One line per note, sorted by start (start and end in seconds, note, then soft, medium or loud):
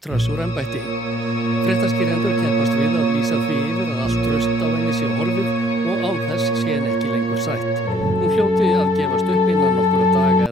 0.10 1.05 A#1 soft
0.10 4.01 A#2 soft
0.10 4.00 C#5 soft
0.10 7.46 C#6 soft
0.10 6.47 D#6 soft
0.10 5.49 E6 soft
4.05 4.99 A#1 soft
4.05 7.94 A#2 soft
4.05 7.94 C#5 soft
7.99 8.93 F#1 soft
7.99 10.46 F#2 soft
7.99 10.46 A4 soft